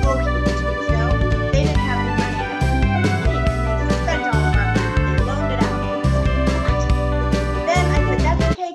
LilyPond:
<<
  \new Staff \with { instrumentName = "Accordion" } { \time 4/4 \key g \major \tempo 4 = 140 e''8 d''2. r8 | b''8. a''8. g''4~ g''16 fis''8. e''8~ | e''8. d''8. fis''4. c''4 | d''8 e''8 d''2.~ |
d''2. r8 e''8 | }
  \new Staff \with { instrumentName = "Twelve-string acoustic guitar" } { \time 4/4 \key g \major <b d' g' b'>8. <d' g' b'>16 <b d' g' b'>8 <b d' g' b'>16 <d' g' b'>16 <d d' fis' a'>16 <d' fis' a'>16 <d d' fis' a'>16 <d' fis' a'>16 <d d' fis' a'>8. <d' fis' a'>16 | <g b d' b'>8. <b d' b'>16 <g b d' b'>8 <g b d' b'>16 <b d' b'>16 <c e g c' e' c''>16 <g c' e' c''>16 <g c' e' c''>8 <c e g c' e' c''>8 <b d' g' b'>8~ | <b d' g' b'>8. <d' g' b'>16 <b d' g' b'>8 <b d' g' b'>16 <d' g' b'>16 <d d' fis' a'>16 <d' fis' a'>16 <d d' fis' a'>8 <d d' fis' a'>8. <d' fis' a'>16 | <g b d' b'>8. <b d' b'>16 <g b d' b'>8 <g b d' b'>16 <b d' b'>16 <c e g c' e' c''>16 <g c' e' c''>16 <g c' e' c''>16 <g c' e' c''>16 <c e g c' e' c''>8 <b d' g' b'>8~ |
<b d' g' b'>8. <d' g' b'>16 <b d' g' b'>8 <b d' g' b'>8 <d d' fis' a'>16 <d' fis' a'>16 <d d' fis' a'>16 <d' fis' a'>16 <c e g c' e' c''>8. <g c' e' c''>16 | }
  \new Staff \with { instrumentName = "Clean electric guitar" } { \time 4/4 \key g \major r1 | g8 d'8 b8 g8 c8 c''8 e'8 b8 | b8 d'8 g'8 b8 d8 a'8 fis'8 a'8 | g8 d'8 b8 g8 c8 c''8 e'8 b8 |
b8 d'8 g'8 b8 d8 a'8 c8 c''8 | }
  \new Staff \with { instrumentName = "Fingered electric bass" } { \clef bass \time 4/4 \key g \major b,,2 d,8 a,,4 d,8 | g,,2 c,8 g,4 b,,8 | b,,2 d,8 a,,4 d,8 | g,,2 c,8 c,4 b,,8 |
b,,2 d,8 a,,8 c,8 c,8 | }
  \new DrumStaff \with { instrumentName = "Drums" } \drummode { \time 4/4 <hho bd>4 <hho sn>4 bd8 bd16 bd16 bd8 bd16 sn16 | <hho bd>4 <hho sn>16 sn8. hho8 bd8 <hho sn>8 bd8 | <hho bd>4 <hho sn>16 sn8. hho8 bd8 <hho sn>8 bd8 | <hho bd>4 <hho sn>4 hho8 bd8 <hho sn>8 bd8 |
<hho bd>4 <hho sn>4 hho8 bd8 sn8 sn16 sn16 | }
>>